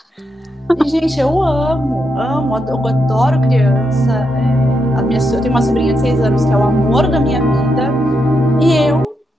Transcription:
0.15 synth drone C2 C3, ambient pad C3, singing bowl G3 G4
1.42 ambient pad A#3
3.22 ambient pad G4
3.76 tubular bells C4
4.09 ambient pad D#4
7.41 tubular bells F4

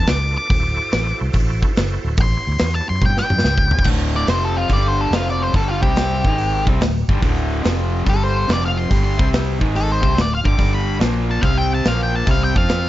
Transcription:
Already playing: tonewheel organ D4 F4 A4 B4
0.06 fingered electric bass C#2, lead electric guitar D6, snare, open hi-hat
0.38 lead electric guitar D6
0.49 fingered electric bass D1, tonewheel organ E4 F#4 A4 C5, kick, open hi-hat
0.92 fingered electric bass A1, snare, open hi-hat
1.21 fingered electric bass C2
1.33 fingered electric bass A1, kick, open hi-hat
1.62 kick
1.76 fingered electric bass F#1, snare, open hi-hat
2.05 fingered electric bass D1
2.17 fingered electric bass A1, tonewheel organ B3 E4 G4 C#5, kick, open hi-hat
2.21 lead electric guitar C6
2.47 fingered electric bass D2
2.58 fingered electric bass E2, snare, open hi-hat
2.75 lead electric guitar A5
2.89 fingered electric bass F#2, lead electric guitar C6
3.02 fingered electric bass G2, lead electric guitar G5, kick, high tom
3.17 lead electric guitar G5, snare
3.30 fingered electric bass F#2, mid tom
3.39 snare
3.44 fingered electric bass C#2, snare
3.58 kick
3.71 floor tom
3.79 kick
3.84 fingered electric bass D1, distorted electric guitar D2 A2 D3, kick, crash
4.16 lead electric guitar D5
4.27 fingered electric bass F1, distorted electric guitar F2 C3 F3, lead electric guitar C5, snare, open hi-hat
4.45 lead electric guitar A4
4.57 lead electric guitar F4
4.69 fingered electric bass G1, distorted electric guitar G2 D3 G3, lead electric guitar D5, kick, open hi-hat
4.88 lead electric guitar C5
5.01 lead electric guitar A4
5.11 fingered electric bass F1, distorted electric guitar F2 C3 F3, lead electric guitar F4, snare, open hi-hat
5.30 lead electric guitar D5
5.42 lead electric guitar C5
5.53 fingered electric bass G1, distorted electric guitar G2 D3 G3, lead electric guitar A4, kick, open hi-hat
5.68 lead electric guitar F4
5.82 fingered electric bass C2, distorted electric guitar C3 G3 C4, lead electric guitar G4, kick
5.96 snare, open hi-hat
6.25 fingered electric bass G#1, distorted electric guitar G#2 D#3 G#3, kick
6.38 open hi-hat
6.66 fingered electric bass C2, distorted electric guitar C3 G3 C4, kick
6.81 fingered electric bass D1, distorted electric guitar D2 A2, snare, open hi-hat
7.08 fingered electric bass G1, distorted electric guitar G2 D3 G3, kick
7.22 fingered electric bass D1, distorted electric guitar D2 A2 D3, kick, open hi-hat
7.64 fingered electric bass F1, distorted electric guitar F2 C3 F3, snare, open hi-hat
8.06 fingered electric bass G1, distorted electric guitar G2 D3 G3, lead electric guitar A4, kick, open hi-hat
8.23 lead electric guitar C5
8.48 fingered electric bass F1, distorted electric guitar F2 C3 F3, snare, open hi-hat
8.53 lead electric guitar D5
8.66 lead electric guitar F5
8.78 lead electric guitar C6
8.90 fingered electric bass G1, distorted electric guitar G2 D3 G3, kick, open hi-hat
9.04 lead electric guitar C6
9.19 fingered electric bass C2, distorted electric guitar C3 G3 C4, kick
9.33 snare, open hi-hat
9.59 fingered electric bass G#1, distorted electric guitar G#2 D#3 G#3, kick
9.75 lead electric guitar A4, open hi-hat
9.92 lead electric guitar C5
10.02 fingered electric bass C2, distorted electric guitar C3 G3 C4, kick
10.16 fingered electric bass D1, distorted electric guitar D2 A2, snare, open hi-hat
10.21 lead electric guitar D5
10.35 lead electric guitar F5
10.44 fingered electric bass G1, distorted electric guitar G2 D3 G3, lead electric guitar D6, kick
10.58 fingered electric bass G1, distorted electric guitar G2 D3 G3, kick, open hi-hat
10.75 lead electric guitar B5
11.00 fingered electric bass A#1, distorted electric guitar A#2 F3 A#3, snare, open hi-hat
11.31 lead electric guitar A5
11.42 fingered electric bass C2, distorted electric guitar C3 G3 C4, lead electric guitar F5, kick, open hi-hat
11.58 lead electric guitar G5
11.75 lead electric guitar A5
11.85 fingered electric bass A#1, distorted electric guitar A#2 F3 A#3, lead electric guitar F5, snare, open hi-hat
12.03 lead electric guitar G5
12.16 lead electric guitar A5
12.27 fingered electric bass C2, distorted electric guitar C3 G3 C4, kick, open hi-hat
12.31 lead electric guitar F5
12.44 lead electric guitar G5
12.55 fingered electric bass F2, distorted electric guitar F3 C4 F4, lead electric guitar F5, kick
12.69 snare, open hi-hat

